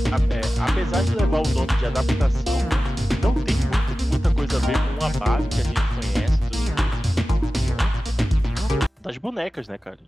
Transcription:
Already playing: analog synth pad A#3 A#4
0.05 acid bass A#2, snare, closed hi-hat, mid tom, high conga
0.17 acid bass D#3, kick, closed hi-hat
0.31 acid bass A#2, snare
0.42 sub bass A#1, acid bass A#2, clap, open hi-hat
0.56 acid bass A#2, closed hi-hat
0.68 acid bass C#4, kick, clap, closed hi-hat, high conga
0.82 acid bass A#2
0.94 sub bass F2, acid bass A#2, synth stab G#3 A#3 C#4 F4, open hi-hat
1.07 acid bass A#2, closed hi-hat
1.19 acid bass C3, synth stab A#3 C4 D#4 G4, kick, closed hi-hat
1.32 acid bass C3, high conga
1.44 sub bass C2, acid bass C3, mid tom, open hi-hat
1.58 acid bass F3, closed hi-hat
1.70 acid bass A#3, kick, clap, closed hi-hat
1.83 acid bass C3
1.95 sub bass C2, acid bass C3, open hi-hat
2.09 acid bass C3, snare, closed hi-hat, mid tom, high conga
2.21 acid bass F3, kick, closed hi-hat
2.34 acid bass C3
2.46 sub bass C2, acid bass C4, fm electric piano F4, open hi-hat
2.60 acid bass D#3, closed hi-hat
2.71 acid bass C3, kick, clap, closed hi-hat, high conga
2.85 acid bass C3, clap
2.97 sub bass G1, acid bass C3, mid tom, open hi-hat
3.10 acid bass C3, snare, closed hi-hat
3.23 acid bass F3, synth stab A#3 C4 D#4 G4, kick, closed hi-hat
3.36 acid bass C3, high conga
3.48 sub bass C2, acid bass C#3, snare, mid tom, open hi-hat
3.62 acid bass C3, closed hi-hat
3.73 acid bass C4, kick, clap, closed hi-hat
3.87 acid bass C3
3.99 sub bass C2, acid bass C4, open hi-hat
4.12 acid bass C3, closed hi-hat, mid tom, high conga
4.24 acid bass F3, kick, closed hi-hat
4.38 acid bass C3, snare
4.50 acid bass C2, sub bass C2, clap, open hi-hat
4.63 acid bass C3, synth stab A#3 C4 D#4 A#4, closed hi-hat
4.75 acid bass C4, kick, clap, closed hi-hat, high conga
4.89 acid bass C#3
5.01 sub bass G1, acid bass D#3, open hi-hat
5.14 acid bass C3, closed hi-hat
5.26 acid bass A#2, synth stab G#3 A#3 C#4 F4, kick, closed hi-hat
5.39 acid bass A#2, high conga
5.51 sub bass A#1, acid bass A#2, mid tom, open hi-hat
5.65 acid bass D#3, closed hi-hat
5.76 acid bass G#3, kick, clap, closed hi-hat
5.90 acid bass A#2
6.02 sub bass A#1, acid bass A#2, open hi-hat
6.15 acid bass A#2, snare, closed hi-hat, mid tom, high conga
6.28 acid bass D#3, kick, closed hi-hat
6.41 acid bass A#2
6.53 sub bass A#1, acid bass A#3, open hi-hat
6.66 acid bass C#3, closed hi-hat
6.78 acid bass A#2, kick, clap, closed hi-hat, high conga
6.91 acid bass A#2, clap
7.04 sub bass F2, acid bass A#2, mid tom, open hi-hat
7.17 acid bass A#2, snare, closed hi-hat
7.29 acid bass D#3, synth stab G#3 A#3 C#4 F4, kick, closed hi-hat
7.42 acid bass A#2, high conga
7.55 sub bass A#1, acid bass C3, snare, mid tom, open hi-hat
7.68 acid bass A#2, closed hi-hat
7.80 acid bass A#3, kick, clap, closed hi-hat
7.94 acid bass A#2
8.06 sub bass A#1, acid bass A#3, open hi-hat
8.19 acid bass A#2, snare, closed hi-hat, mid tom, high conga
8.31 acid bass D#3, kick, closed hi-hat
8.44 acid bass A#2, snare
8.56 sub bass A#1, acid bass A#3, clap, open hi-hat
8.70 acid bass C#3, synth stab G#3 A#3 C#4 G4, closed hi-hat
8.82 acid bass F3, kick, clap, closed hi-hat, high conga

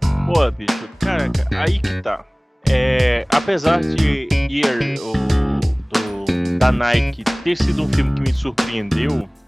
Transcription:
0.02 slap bass F#1, kick, closed hi-hat
0.35 kick, closed hi-hat
0.53 muted slap bass stroke
0.69 snare, clap, closed hi-hat
1.01 slap bass A#1, closed hi-hat
1.19 closed hi-hat
1.35 kick, closed hi-hat
1.51 slap bass F#2
1.67 kick, closed hi-hat
1.84 slap bass F#2, closed hi-hat
2.67 slap bass C#2, kick, closed hi-hat
3.00 kick, closed hi-hat
3.16 muted slap bass stroke
3.33 snare, clap, closed hi-hat
3.64 slap bass D#2, closed hi-hat
3.83 closed hi-hat
3.98 slap bass C#2, kick, closed hi-hat
4.30 slap bass C#3, kick, closed hi-hat
4.63 snare, clap, closed hi-hat
4.80 slap bass C#3
4.96 open hi-hat
5.14 slap bass C2
5.30 slap bass C#2, kick, closed hi-hat
5.62 kick, closed hi-hat
5.79 muted slap bass stroke
5.95 snare, clap, closed hi-hat
6.27 slap bass F2, closed hi-hat
6.45 closed hi-hat
6.61 slap bass C#2, kick, closed hi-hat
6.93 slap bass C#3, kick, closed hi-hat
7.26 snare, clap, closed hi-hat
7.60 slap bass C#2, kick, open hi-hat
7.77 slap bass C2
7.93 slap bass C#2, kick, closed hi-hat
8.26 kick, closed hi-hat
8.42 muted slap bass stroke
8.59 snare, clap, closed hi-hat
8.91 slap bass D#2, closed hi-hat
9.10 closed hi-hat

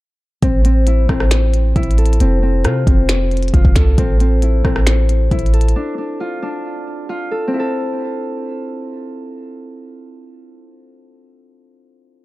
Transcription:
0.43 808-style bass A1, harp C4, kick, closed hi-hat
0.65 harp C4, closed hi-hat
0.87 harp E4, closed hi-hat
1.09 808-style bass A1, harp C4, kick, cross-stick
1.20 cross-stick
1.31 finger snap, snare, closed hi-hat
1.54 closed hi-hat
1.76 808-style bass A1, harp E4, kick, closed hi-hat
1.83 closed hi-hat
1.91 closed hi-hat
1.98 harp A4, closed hi-hat
2.06 closed hi-hat
2.13 closed hi-hat
2.20 808-style bass F1, harp C4, closed hi-hat
2.43 harp C4
2.65 808-style bass C3, harp F4, cross-stick, closed hi-hat
2.87 808-style bass F1, harp C4, kick, closed hi-hat
3.09 finger snap, snare, closed hi-hat
3.31 closed hi-hat
3.37 closed hi-hat
3.43 closed hi-hat
3.48 closed hi-hat
3.54 808-style bass F1, harp F4, kick, closed hi-hat
3.65 808-style bass F1, kick
3.76 808-style bass C2, harp A4, finger snap, kick, snare, closed hi-hat
3.98 808-style bass A1, harp C4, kick, closed hi-hat
4.20 harp C4, closed hi-hat
4.42 harp E4, closed hi-hat
4.65 808-style bass A1, harp C4, kick, cross-stick
4.76 cross-stick
4.87 finger snap, snare, closed hi-hat
5.09 closed hi-hat
5.31 808-style bass A1, harp E4, kick, closed hi-hat
5.39 closed hi-hat
5.46 closed hi-hat
5.54 harp A4, closed hi-hat
5.61 closed hi-hat
5.69 closed hi-hat
5.76 harp D4
5.98 harp D4
6.20 harp F4
6.42 harp D4
7.09 harp F4
7.31 harp A4
7.48 harp C4
7.54 harp E4
7.60 harp A4

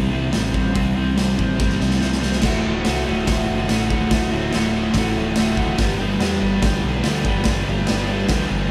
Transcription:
Already playing: picked electric bass C2, overdriven electric guitar C4
0.10 picked electric bass C2, overdriven electric guitar C3 G3 C4
0.31 overdriven electric guitar C3 G3 C4, snare, open hi-hat
0.35 picked electric bass A1
0.52 picked electric bass A1, overdriven electric guitar C3 G3 C4, kick
0.74 picked electric bass C2, overdriven electric guitar C3 G3 C4, kick, open hi-hat
0.94 picked electric bass C2, overdriven electric guitar C3 G3 C4
1.15 picked electric bass C2, overdriven electric guitar C3 G3 C4, snare, open hi-hat
1.36 picked electric bass A1, overdriven electric guitar C3 G3 C4, kick
1.57 picked electric bass G1, overdriven electric guitar C3 G3 C4, kick, snare
1.70 snare
1.79 picked electric bass C2, overdriven electric guitar C3 G3 C4, snare
1.91 snare
2.01 picked electric bass C2, overdriven electric guitar C3 G3 C4, snare
2.12 snare
2.20 picked electric bass C2, overdriven electric guitar C3 G3 C4, snare
2.32 snare
2.41 picked electric bass D1, overdriven electric guitar D2 A2 D3 A3, kick, snare, crash
2.45 overdriven electric guitar F#4
2.63 picked electric bass D1, overdriven electric guitar D3 A3 F#4
2.85 picked electric bass C2, overdriven electric guitar A2 D3 A3 F#4, snare, open hi-hat
3.05 overdriven electric guitar A3 F#4
3.09 picked electric bass D1, overdriven electric guitar D3
3.25 picked electric bass D1, overdriven electric guitar D2 A2 D3 A3 F#4, kick, snare, open hi-hat
3.50 picked electric bass F#1
3.68 picked electric bass A1, overdriven electric guitar A2 D3 A3 F#4, snare, open hi-hat
3.90 picked electric bass D1, overdriven electric guitar D3 A3 F#4, kick
4.09 picked electric bass D1, overdriven electric guitar D2 A2 D3 A3 F#4, kick, snare, open hi-hat
4.32 picked electric bass D1, overdriven electric guitar D3 A3 F#4
4.52 picked electric bass D1, overdriven electric guitar A2 D3 A3 F#4, snare, open hi-hat
4.74 overdriven electric guitar A3 F#4
4.78 overdriven electric guitar D3
4.94 picked electric bass A1, overdriven electric guitar D2 A2 D3 A3, kick, snare, open hi-hat
4.98 overdriven electric guitar F#4
5.16 picked electric bass D1
5.35 picked electric bass D1, overdriven electric guitar A2 D3 A3, snare, open hi-hat
5.40 overdriven electric guitar F#4
5.57 overdriven electric guitar D3 A3 F#4, kick
5.77 picked electric bass G1, overdriven electric guitar G2 D3 G3 B3, kick, snare, open hi-hat
5.81 overdriven electric guitar D4 G4
5.99 picked electric bass G1, overdriven electric guitar B3 D4 G4
6.03 overdriven electric guitar G3
6.19 picked electric bass E2, overdriven electric guitar G3 B3 D4 G4, snare, open hi-hat
6.40 picked electric bass G1, overdriven electric guitar G3 B3 D4 G4
6.62 picked electric bass G1, overdriven electric guitar G2 D3 G3 B3 D4 G4, kick, snare, open hi-hat
6.83 picked electric bass B1
7.02 picked electric bass D2, overdriven electric guitar G3 B3 D4 G4, snare, open hi-hat
7.22 picked electric bass G1, overdriven electric guitar B3 D4 G4, kick
7.27 overdriven electric guitar G3
7.44 picked electric bass G1, overdriven electric guitar G2 D3 G3, kick, snare, open hi-hat
7.48 overdriven electric guitar B3 D4 G4
7.66 picked electric bass G1, overdriven electric guitar G3 B3 D4 G4
7.87 picked electric bass G1, overdriven electric guitar G3 B3 D4, snare, open hi-hat
7.91 overdriven electric guitar G4
8.07 overdriven electric guitar G3 B3 D4 G4
8.27 picked electric bass D2, overdriven electric guitar G2 D3 G3 B3 D4 G4, kick, snare, open hi-hat
8.50 picked electric bass G1

